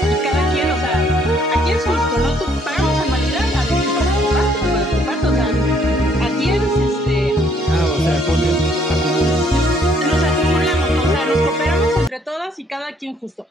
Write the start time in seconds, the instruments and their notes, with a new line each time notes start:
Already playing: string machine D#4 A#4 C#5 F#5
0.02 analog synth bass D#2, analog synth lead G#4, string machine D#5
0.33 analog synth bass D#2, analog synth lead F#4
0.63 analog synth bass D#2
0.94 analog synth bass D#2
1.09 analog synth bass D#2
1.25 analog synth bass D#2, analog synth lead A#4
1.55 analog synth bass D#2
1.86 analog synth bass D#2, analog synth lead A#4
2.16 analog synth bass D#1
2.47 analog synth bass C#2, string machine C#4 G#4 C5 F5
2.78 analog synth bass C#2, analog synth lead D#4
3.08 analog synth bass C#2
3.39 analog synth bass C#2
3.54 analog synth bass C#2
3.70 analog synth bass C#2, analog synth lead F4
4.00 analog synth bass C#2, analog synth lead G#4
4.31 analog synth bass C#2
4.61 analog synth bass G#1, analog synth lead F4
4.92 analog synth bass C2, string machine C4 A#4, analog synth lead D#4
5.22 analog synth bass C2
5.53 analog synth bass C2
5.84 analog synth bass C2
5.99 analog synth bass C2
6.14 analog synth bass C2
6.45 analog synth bass C2, analog synth lead G#4
6.76 analog synth bass C2
7.06 analog synth bass C2
7.37 analog synth bass D#2, string machine D#4 A#4 C#5 D#5 F5, analog synth lead F#4
7.67 analog synth bass D#2
7.98 analog synth bass D#2, analog synth lead F4
8.29 analog synth bass D#2
8.44 analog synth bass D#2
8.59 analog synth bass D#2, analog synth lead F#4
8.90 analog synth bass D#2
9.21 analog synth bass D#2
9.38 analog synth lead F4
9.51 analog synth bass A#1
9.82 analog synth bass D#2, analog synth lead F#4
10.12 analog synth bass D#2
10.43 analog synth bass D#2
10.73 analog synth bass D#2
10.89 analog synth bass D#2
11.04 analog synth bass D#2, analog synth lead A#4
11.35 analog synth bass D#2, analog synth lead A#4
11.65 analog synth bass D#2
11.96 analog synth bass A#1